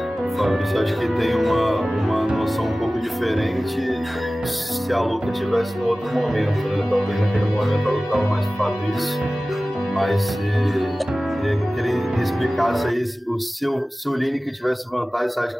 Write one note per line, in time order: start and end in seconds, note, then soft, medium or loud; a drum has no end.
0.00 5.19 D3 medium
0.00 5.19 E3 medium
0.00 5.18 B3 medium
0.00 0.11 F#4 medium
0.00 0.20 C#5 loud
0.17 0.89 F#2 medium
0.17 0.57 B3 medium
0.17 0.43 B4 medium
0.44 0.93 D5 loud
0.44 frame drum medium
0.70 0.90 G4 medium
0.70 frame drum soft
0.96 1.68 E2 medium
0.96 1.17 B3 medium
0.96 1.79 B4 medium
1.24 1.63 B4 medium
1.49 frame drum medium
1.76 2.24 F#2 medium
1.76 1.97 B3 medium
1.76 2.04 A4 medium
2.02 2.23 F#4 medium
2.02 2.29 G4 medium
2.29 3.01 E2 medium
2.29 2.69 C#4 medium
2.29 3.05 F#4 medium
2.29 frame drum medium
2.83 3.03 F#4 medium
3.09 3.81 F#2 medium
3.09 3.49 B3 medium
3.09 3.59 F#4 medium
3.09 frame drum soft
3.37 frame drum medium
3.63 3.83 G4 medium
3.63 frame drum soft
3.89 4.60 E2 medium
3.89 4.09 B3 medium
4.15 4.55 B4 medium
4.43 frame drum medium
4.68 5.16 F#2 medium
4.68 4.89 B3 medium
4.68 frame drum soft
4.96 5.16 F#4 medium
4.96 frame drum soft
5.22 5.93 G2 medium
5.22 5.62 B3 medium
5.22 11.03 F#4 medium
5.22 11.03 G4 medium
5.22 11.03 B4 medium
5.22 frame drum medium
5.75 5.95 F#4 medium
6.01 6.73 D3 medium
6.01 6.41 B3 medium
6.28 frame drum soft
6.55 6.75 G4 medium
6.81 7.53 G2 loud
6.81 7.01 B3 medium
7.08 7.48 B4 medium
7.35 frame drum medium
7.61 8.09 D3 medium
7.61 7.81 B3 medium
7.88 8.08 F#4 medium
8.14 8.86 G2 medium
8.14 8.54 B3 medium
8.14 frame drum medium
8.68 8.88 F#4 medium
8.94 9.66 D3 medium
8.94 9.34 B3 medium
9.21 frame drum medium
9.49 9.68 G4 medium
9.49 frame drum soft
9.74 10.46 G2 medium
9.74 9.95 B3 medium
10.01 10.41 B4 medium
10.28 frame drum medium
10.54 11.02 F#2 medium
10.54 10.74 B3 medium
10.81 11.10 D4 medium
10.81 11.01 F#4 medium
11.07 11.79 E2 medium
11.07 12.90 D3 medium
11.07 12.90 E3 medium
11.07 12.90 B3 medium
11.07 11.47 C#4 medium
11.07 12.90 C#4 medium
11.07 11.34 E4 medium
11.07 frame drum medium
11.35 11.47 E4 medium
11.60 11.90 F#4 medium
11.60 11.81 F#4 medium
11.87 12.59 F#2 medium
11.87 12.27 B3 medium
11.87 12.17 A4 medium
12.13 12.44 G4 medium
12.13 frame drum medium
12.40 12.71 F#4 medium
12.40 12.61 G4 medium
12.40 frame drum soft
12.67 12.90 E2 medium
12.67 12.87 B3 medium
12.67 12.90 A4 medium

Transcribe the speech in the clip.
o Fabrício acho que tem uma, uma noção um pouco diferente se a luta tivesse no outro momento, né? Talvez naquele momento a luta estava mais com o Fabrício, mas se, queria que ele explicasse aí o, se o, se o Lineker tivesse vantagem, você acha